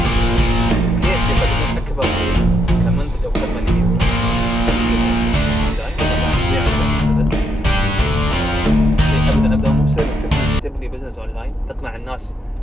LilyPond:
<<
  \new Staff \with { instrumentName = "Overdriven electric guitar" } { \clef bass \time 4/4 \key d \minor \tempo 4 = 91 <bes, f bes>8 <bes, f bes>8 <bes, f>8 <bes, f bes>8 <bes, f bes>8 r8 <f c' f'>8 <bes, f>8 | <bes, f>8 r4 <bes, f>8 <bes, f bes>4 <bes, f bes>4 | <d a d'>8 r8 <ees bes ees'>8 <f c' f'>8 <d a d'>8 <d a>8 r8 <g d' g'>8 | <d a d'>8 <f c' f'>8 <d a>8 <ees bes ees'>8 <d a>8 <d a>8 r8 <d a d'>8 | }
  \new Staff \with { instrumentName = "Picked electric bass" } { \clef bass \time 4/4 \key d \minor bes,,8 bes,,8 bes,,8 bes,,8 bes,,8 r8 f,8 bes,,8 | bes,,8 r4 bes,,8 bes,,4 bes,,4 | d,8 r8 ees,8 f,8 d,8 d,8 r8 g,8 | d,8 f,8 d,8 ees,8 d,8 d,8 r8 d,8 | }
  \new DrumStaff \with { instrumentName = "Drums" } \drummode { \time 4/4 <hho bd>8 <hho bd>16 sn16 <hho sn>8 <hho bd>8 <hho bd>8 hho8 <hho sn>8 <hho bd>8 | <hho bd>8 hho8 <hho sn>8 <hho bd>8 <hho bd>8 hho8 <hho sn>8 hho8 | <cymc bd>4 <hho sn>8 bd8 <hho bd>4 <hho sn>8 bd16 sn16 | <hho bd>4 <hho sn>8 bd8 <hho bd>4 <hho sn>8 bd8 | }
>>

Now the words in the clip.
كيف يقدمون أكبر قيمة كمنتج أو خدمة اللي يبيعونها للعميل أونلاين. طبعا البيع اونلاين مو سهل. أه شيء ابدا ابدا مو سهل إنك تبني تبني business online تقنع الناس